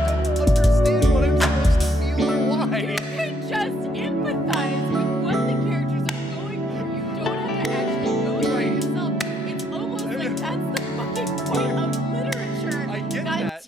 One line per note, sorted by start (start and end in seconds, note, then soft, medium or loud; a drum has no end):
0.00 0.44 D2 loud
0.00 0.12 D3 medium
0.00 2.16 E3 medium
0.00 0.12 A3 medium
0.00 2.16 A3 medium
0.00 0.13 C#4 medium
0.00 0.14 F#4 medium
0.00 2.16 F#4 medium
0.00 0.14 E5 medium
0.00 0.28 E5 loud
0.08 closed hi-hat soft
0.25 1.81 D5 medium
0.25 closed hi-hat soft
0.36 closed hi-hat medium
0.47 1.00 A2 loud
0.47 kick medium
0.47 closed hi-hat medium
0.56 closed hi-hat medium
0.64 kick medium
0.64 closed hi-hat medium
0.86 closed hi-hat medium
1.00 1.62 D2 loud
1.00 1.80 C#3 medium
1.00 1.78 D3 medium
1.00 1.79 A3 medium
1.00 1.80 F#4 medium
1.00 kick medium
1.00 closed hi-hat medium
1.05 1.81 D5 medium
1.42 clap loud
1.42 closed hi-hat medium
1.64 2.18 D2 loud
1.64 kick medium
1.64 closed hi-hat soft
1.80 open hi-hat medium
2.18 3.23 D3 medium
2.18 5.28 D3 medium
2.18 5.28 F#3 medium
2.18 3.24 A3 medium
2.18 5.28 C#4 medium
2.18 3.24 C#4 medium
2.18 5.28 E4 medium
2.18 3.25 F#4 medium
2.22 2.28 D5 medium
2.29 3.29 E5 loud
2.98 finger snap loud
4.52 4.80 D3 medium
4.52 4.81 A3 medium
4.52 4.81 C#4 medium
4.52 4.82 F#4 medium
4.52 finger snap loud
4.56 4.82 C#5 medium
4.90 5.19 D3 medium
4.90 5.20 A3 medium
4.90 5.20 C#4 medium
4.90 5.21 F#4 medium
4.95 5.21 E5 medium
5.30 6.35 C#3 medium
5.30 8.40 C#3 medium
5.30 8.40 G3 medium
5.30 6.36 A3 medium
5.30 8.40 A3 medium
5.30 6.36 B3 medium
5.30 8.40 E4 medium
5.30 6.37 G4 medium
5.34 6.37 E5 medium
6.09 finger snap loud
7.26 7.48 F#4 medium
7.26 7.47 A4 medium
7.48 7.64 E4 medium
7.48 7.64 G4 medium
7.63 7.92 C#3 medium
7.63 7.92 A3 medium
7.63 7.93 B3 medium
7.63 7.86 F#4 medium
7.63 7.93 G4 medium
7.63 finger snap loud
7.67 7.94 E5 medium
7.88 8.40 C#4 medium
7.88 8.40 E4 medium
8.02 8.31 C#3 medium
8.02 8.31 A3 medium
8.02 8.32 B3 medium
8.02 8.32 G4 medium
8.07 8.33 A4 medium
8.41 9.47 D3 medium
8.41 11.52 D3 medium
8.41 11.52 F#3 medium
8.41 9.47 A3 medium
8.41 11.52 C#4 medium
8.41 9.48 C#4 medium
8.41 13.49 E4 medium
8.41 9.48 F#4 medium
8.41 closed hi-hat medium
8.46 9.49 E5 loud
8.81 closed hi-hat medium
9.20 finger snap loud
9.20 closed hi-hat medium
9.59 closed hi-hat medium
9.99 closed hi-hat medium
10.37 closed hi-hat medium
10.77 finger snap loud
10.77 closed hi-hat medium
11.00 11.15 B5 medium
11.16 11.37 A5 medium
11.16 closed hi-hat medium
11.27 closed hi-hat medium
11.38 11.56 E5 medium
11.38 closed hi-hat medium
11.46 closed hi-hat medium
11.53 12.58 C#3 medium
11.53 13.49 C#3 medium
11.53 13.49 G3 medium
11.53 12.59 A3 medium
11.53 13.49 A3 medium
11.53 12.59 B3 medium
11.53 12.60 G4 medium
11.53 closed hi-hat medium
11.57 12.60 E5 loud
11.93 closed hi-hat medium
12.32 finger snap loud
12.32 closed hi-hat medium
12.72 closed hi-hat medium
13.11 closed hi-hat medium